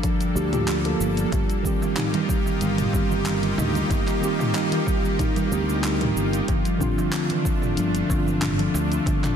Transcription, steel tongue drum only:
0.03 F3
0.20 F3
0.35 G4
0.53 F4
0.67 G4
1.32 G3
1.65 G3
1.81 G3
1.97 D#4
2.14 G3
2.93 G3
3.26 G3
3.43 G3
3.58 D#4
3.75 G3
4.55 G3
4.87 G3
5.04 G3
5.19 D#4
5.36 G3
6.16 G3
6.48 F3
6.65 F3
6.80 D4
6.98 F3
7.77 F3
8.10 F3
8.27 F3
8.42 D4
8.59 F3

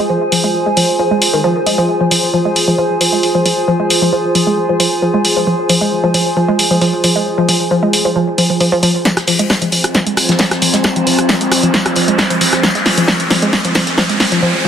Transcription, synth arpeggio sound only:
0.10 F3
0.32 F3
0.44 G#3
0.66 G#3
0.77 F3
0.99 F3
1.11 G#3
1.33 D#3
1.44 F3
1.66 G#3
1.78 F3
2.01 F3
2.11 F3
2.34 F3
2.45 G#3
2.68 F3
2.78 F3
3.01 F3
3.13 G#3
3.35 F3
3.46 F3
3.68 F3
3.80 G#3
4.02 F3
4.13 F3
4.35 F3
4.47 G#3
4.69 F3
4.80 F3
5.02 F3
5.14 G#3
5.36 F3
5.47 F3
5.69 F3
5.81 G#3
6.04 F3
6.14 F3
6.37 F3
6.48 G#3
6.71 F3
6.81 F3
7.04 F3
7.16 G#3
7.38 F3
7.49 F3
7.71 F3
7.83 G#3
8.05 F3
8.16 F3
8.38 F3
8.50 F3
8.60 F3
8.72 F3
8.83 F3
9.05 F3
9.28 F3
9.39 G#3
9.62 F3
9.72 F3
9.95 F3
10.07 G#3
10.29 F3
10.40 F3
10.62 F3
10.74 G#3
10.96 F3
11.07 F3
11.29 F3
11.41 G#3
11.63 F3
11.74 F3
11.96 F3
12.08 G#3
12.30 F3
12.41 F3
12.63 F3
12.75 G#3
12.98 F3
13.08 F3
13.31 F3
13.42 G#3
13.65 F3
13.75 F3
13.98 F3
14.09 G#3
14.32 F3
14.42 F3

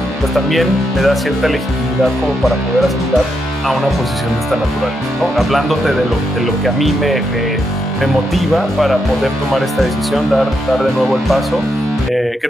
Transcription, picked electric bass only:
0.21 C2
0.58 C2
0.95 C2
1.31 C2
1.69 C2
2.06 C2
2.43 C2
2.81 C2
3.16 D2
3.91 D2
4.27 D2
4.64 D2
5.01 C3
5.38 D2
5.76 F#1
6.12 G1
6.49 G1
6.85 G1
7.22 G1
7.59 G1
7.96 G1
8.32 G1
8.69 G1
9.05 D2
9.79 D2
10.15 D2
10.52 D2
10.88 C3
11.26 D2
11.62 D2
11.99 C2

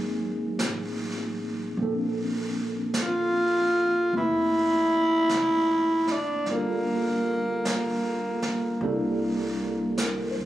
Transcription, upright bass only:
Already playing: G#1
0.60 A1
1.77 A#1
4.13 F1
5.30 F1
6.46 G1
8.42 muted upright bass stroke
8.81 C2
10.37 D2

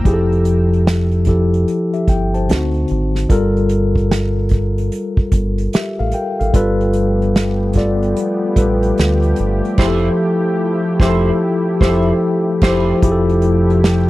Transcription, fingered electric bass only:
0.06 F1
2.09 G1
2.50 D2
2.91 G#1
3.31 G1
5.33 G1
6.00 A1
6.41 G#1
6.55 G1
8.57 A1
8.99 D2
9.40 G1
9.79 F1
11.01 F1
11.82 F1
12.63 F1
13.03 F1

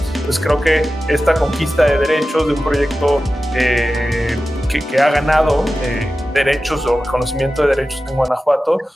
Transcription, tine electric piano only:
Already playing: G3 B3 A4
0.00 D4 E4 D5
0.48 G3 C4 D4 E4 B4
1.18 G3 C4 D4 E4 B4
1.35 G3 C4 D4 E4 D5
1.86 G3 B3 C4 D4 E4
2.56 G3 C4 D4 E4 B4
2.73 G3 C4 D4 E4 D5
3.24 A3 B3 D4 F#4 B4
3.94 A3 B3 D4 F#4 B4
4.10 A3 B3 D4 F#4 E5
4.62 A3 B3 D4 F#4 B4
5.32 A3 B3 D4 F#4 B4
5.48 A3 B3 D4 F#4 D5
6.00 A3 C4 E4 F#4 B4

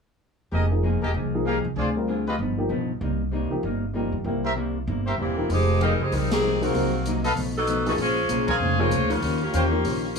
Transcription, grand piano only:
0.71 F3 A#3 D#4 G#4
1.35 F3 A#3 D#4 G#4
1.97 G3 C4 F4 A#4
2.58 F3 A#3 D#4 G4
3.50 F3 A#3 D#4 G4
3.95 F3 A#3 D#4 G4
4.25 A#3 C4 E4 G4
5.37 F3 A#3 D#4 G4
6.62 A#3 D#4 G#4 C5
6.74 A#3 D#4 G#4 C5
7.86 F3 A#3 D#4 G#4
8.79 F3 A#3 D#4 G#4
9.09 F3 A#3 D#4 F4
9.72 F3 A#3 D#4 G4

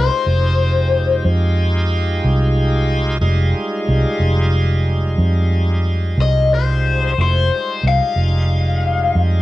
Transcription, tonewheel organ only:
Already playing: G#3 D#4 F4 G4
3.22 G3 G#3 D#4 F4
7.19 G#3 A3 E4 F#4
7.52 G3 G#3 D#4 F4

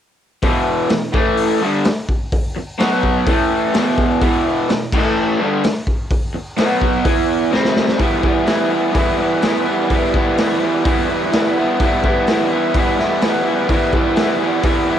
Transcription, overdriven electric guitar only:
0.43 E2 B2 E3
0.90 E2 B2
1.12 A2 E3 A3
1.61 G2 D3 G3
2.56 muted overdriven electric guitar stroke
2.78 B2 F#3 B3
3.27 A2 E3 A3
3.73 E2 B2 E3
4.20 E2 B2 E3
4.69 E2 B2
4.93 A2 E3 A3
5.39 G2 D3 G3
6.34 muted overdriven electric guitar stroke
6.57 B2 F#3 B3
7.05 E3 B3 E4
7.51 C3 G3 C4
7.97 E3 G3 B3
8.02 E4
8.22 B3 E4
8.26 G3
8.46 E3 G3 B3
8.50 E4
8.70 B3 E4
8.74 G3
8.93 E3 G3 B3
8.98 E4
9.19 B3 E4
9.23 G3
9.42 E3 G3 B3
9.47 E4
9.65 B3 E4
9.70 G3
9.90 E3 G3 B3
9.94 E4
10.13 B3 E4
10.19 G3
10.37 E3 G3
10.41 B3 E4
10.60 B3 E4
10.65 G3
10.83 E3 G3 B3
10.88 E4
11.06 B3 E4
11.11 G3
11.32 E3 G3 B3
11.36 E4
11.57 B3 E4
11.61 G3
11.80 E3 G3 B3
11.85 E4
12.03 B3 E4
12.08 G3
12.27 E3 G3 B3
12.32 E4
12.50 B3 E4
12.55 G3
12.74 E3 G3 B3
12.79 E4
12.99 B3 E4
13.03 G3
13.22 E3 G3 B3
13.27 E4
13.45 B3 E4
13.50 G3
13.68 E3 G3 B3
13.74 E4
13.93 B3 E4
13.98 G3
14.15 E3 G3 B3
14.21 E4
14.40 B3 E4
14.44 G3
14.62 E3 G3 B3
14.67 E4
14.87 G3 B3 E4

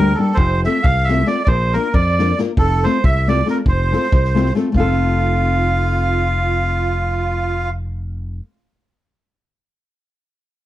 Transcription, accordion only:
Already playing: A#4
0.19 A4
0.39 C5
0.66 E5
0.88 F5
1.11 E5
1.31 D5
1.45 D5
1.50 C5
1.78 A#4
1.98 D5
2.61 A4
2.87 C5
3.06 E5
3.29 D5
3.50 A#4
3.67 C5
4.75 F4

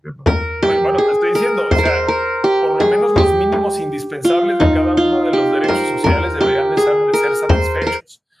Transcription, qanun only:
0.27 A#4
0.62 G4
0.98 G#4
1.35 A#4
1.71 C5
1.79 A#4
1.86 C5
2.08 A#4
2.44 G4
2.80 G#4
3.17 G4
4.25 F4
4.60 D#4
4.97 F4
5.33 G4
5.64 C5
5.69 A#4
6.04 A#4
6.41 G4
6.77 G#4
7.14 A#4
7.49 C5
7.82 C5
7.87 A#4

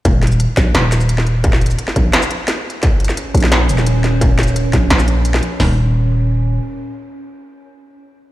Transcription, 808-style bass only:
0.05 D#1
0.57 A#1
0.74 D#1
1.96 A#1
3.34 A#1
3.69 D#1
4.73 A#1
4.90 A#1
5.60 D#1

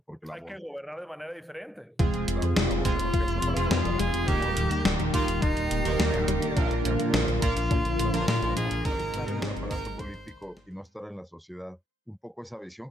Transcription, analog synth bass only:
1.99 F1
2.14 F1
2.28 F1
2.42 F2
2.56 F1
2.71 F1
2.85 F1
2.99 F1
3.14 F1
3.28 F1
3.42 F1
3.56 F1
3.71 F2
3.85 F1
3.99 F1
4.14 F1
4.28 D#1
4.42 D#1
4.56 D#1
4.71 D#2
4.85 D#1
4.99 D#1
5.14 D#1
5.28 D#1
5.42 D#1
5.57 D#1
5.71 D#1
5.85 D#1
6.00 D#2
6.14 D#1
6.28 D#1
6.42 D#1
6.57 A#1
6.71 A#1
6.85 A#1
6.99 A#2
7.14 A#1
7.28 A#1
7.42 A#1
7.57 A#1
7.71 A#1
7.85 A#1
7.99 A#1
8.14 A#1
8.28 A#2
8.42 A#1
8.57 A#1
8.71 A#1
8.85 G#1
8.99 G#1
9.14 G#1
9.28 G#2
9.42 G#1
9.57 G#1
9.71 G#1
9.85 G#1
9.99 D#2
10.14 G#1
10.28 G#1
10.42 G#1
10.57 G#1
10.71 G#1
10.85 G#2
10.99 G#1

